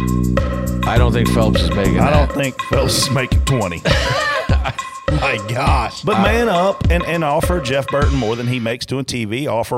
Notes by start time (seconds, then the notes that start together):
Already playing: B1
0.08 shaker
0.24 shaker
0.37 kick, cross-stick, low woodblock, shaker
0.53 shaker
0.67 shaker
0.83 low woodblock, shaker
0.96 B1, kick, shaker
1.12 shaker
1.26 low woodblock, shaker
1.42 shaker
1.55 kick, cross-stick, shaker
1.71 low woodblock, shaker
1.85 B1, shaker
2.01 shaker
2.14 kick, low woodblock, shaker
2.30 cross-stick, shaker
2.44 shaker
2.59 low woodblock, shaker
2.73 kick, cross-stick, shaker
2.89 shaker
3.02 low woodblock, shaker
3.18 shaker
3.32 kick, shaker
3.47 low woodblock, shaker
3.61 shaker
3.77 shaker
3.91 kick, cross-stick, low woodblock, shaker
4.07 shaker
4.20 shaker
4.36 low woodblock, shaker
4.49 kick, shaker
4.65 shaker
4.79 low woodblock, shaker
4.94 shaker
5.08 kick, cross-stick, shaker
5.24 low woodblock, shaker
5.38 shaker
5.54 shaker
5.67 kick, low woodblock, shaker
5.83 shaker
5.97 shaker
6.12 low woodblock, shaker
6.26 kick, cross-stick, shaker
6.42 shaker
6.55 low woodblock, shaker
6.71 shaker
6.84 kick, shaker
7.00 cross-stick, low woodblock, shaker
7.14 shaker
7.30 shaker
7.43 kick, cross-stick, low woodblock, shaker
7.59 shaker
7.73 shaker
7.88 low woodblock, shaker
8.02 kick, crash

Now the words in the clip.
I don't think Phelps is making I that. don't think Phelps is making twenty. My gosh. But man up and, and offer Jeff Burton more than he makes doing TV, offer